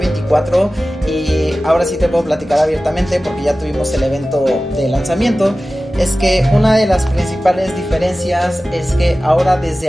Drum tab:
HH |xxxxxxxx|xxxxxxxx|xxxxxxxx|xxxxxxxx|
SD |r-r---r-|--r--r--|r-r---r-|--r--r--|
BD |o--oo--o|o--oo--o|o--oo--o|o--oo--o|

HH |xxxxxxxx|
SD |r-r---r-|
BD |o--oo--o|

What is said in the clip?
24 y ahora sí te puedo platicar abiertamente porque ya tuvimos el evento de lanzamiento. Es que una de las principales diferencias es que ahora desde